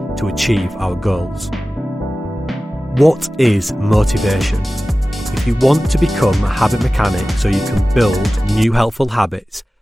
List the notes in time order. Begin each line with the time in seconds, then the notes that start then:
Already playing: E4 E5
0.08 G1 F#3 A3 B3 D4
0.33 D2
0.45 G1
0.56 G2, snare
0.80 G1
1.05 G1
1.41 G1
1.53 snare
1.76 C3 E3 G3 B3 D4
2.00 C2 E3 G3 B3 D4
2.13 muted fingered electric bass stroke
2.24 G2
2.37 C2
2.48 C3, snare
2.73 C2
2.97 snare
3.45 snare
3.68 C3 E3 G3 B3 D4
3.92 G1 F#3 A3 B3 D4 F#4 F#5, kick, shaker
4.06 shaker
4.17 D2, open hi-hat
4.29 G1, cross-stick, shaker
4.41 G2, kick, snare, shaker
4.53 cross-stick, shaker
4.65 G1, open hi-hat
4.78 shaker
4.89 G1, kick, shaker
5.02 shaker
5.13 open hi-hat
5.25 G1, shaker
5.37 kick, cross-stick, snare, shaker
5.50 shaker
5.60 C3 E3 G3 B3 D4, open hi-hat
5.74 shaker
5.84 C2 E3 G3 B3 D4, kick, shaker
5.97 muted fingered electric bass stroke, open hi-hat, shaker
6.09 G2, open hi-hat
6.21 C2, cross-stick, shaker
6.33 C3, kick, snare, shaker
6.45 cross-stick, shaker
6.57 C2, open hi-hat
6.70 shaker
6.81 C2, kick, snare, shaker
6.94 shaker
7.05 cross-stick, open hi-hat
7.17 C2, shaker
7.29 kick, snare, shaker
7.42 shaker
7.52 C3 E3 G3 B3 D4, open hi-hat
7.66 shaker
7.76 G1 F#3 A3 B3 D4, kick, shaker
7.90 shaker
8.01 D2, open hi-hat
8.13 G1, cross-stick, shaker
8.25 G2, kick, snare, shaker
8.37 cross-stick, shaker
8.49 G1, open hi-hat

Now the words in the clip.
to achieve our goals. What is motivation? If you want to become a habit mechanic so you can build new helpful habits,